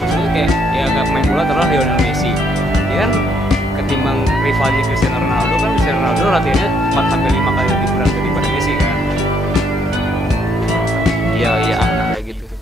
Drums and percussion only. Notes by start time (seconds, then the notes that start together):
0.11 closed hi-hat, high conga
0.48 kick, snare, closed hi-hat
0.86 closed hi-hat, low conga
1.06 closed hi-hat
1.24 kick, closed hi-hat, low conga
1.62 closed hi-hat, high conga
1.80 closed hi-hat
1.99 kick, snare, closed hi-hat, low conga
2.19 high conga
2.36 closed hi-hat
2.56 closed hi-hat
2.75 kick, closed hi-hat, high conga
2.95 high conga
3.13 closed hi-hat, high conga
3.51 kick, snare, closed hi-hat
3.89 closed hi-hat, low conga
4.27 kick, closed hi-hat
4.65 closed hi-hat, high conga
4.83 closed hi-hat
5.02 kick, snare, closed hi-hat, low conga
5.22 high conga
5.40 closed hi-hat, low conga
5.59 closed hi-hat
5.78 kick, closed hi-hat, high conga
6.16 closed hi-hat, high conga
6.54 kick, snare, closed hi-hat
6.91 closed hi-hat, low conga
7.11 closed hi-hat
7.29 kick, closed hi-hat
7.68 closed hi-hat, high conga
7.87 closed hi-hat
8.05 kick, snare, closed hi-hat, low conga
8.25 high conga
8.43 closed hi-hat, low conga
8.62 closed hi-hat
8.80 kick, closed hi-hat, high conga
9.18 closed hi-hat
9.55 kick, snare, closed hi-hat
9.93 closed hi-hat, low conga
10.30 kick, closed hi-hat
10.68 closed hi-hat, high conga
10.87 closed hi-hat
11.06 kick, snare, closed hi-hat, low conga
11.25 high conga
11.43 closed hi-hat, low conga
11.63 closed hi-hat
11.82 kick, closed hi-hat, high conga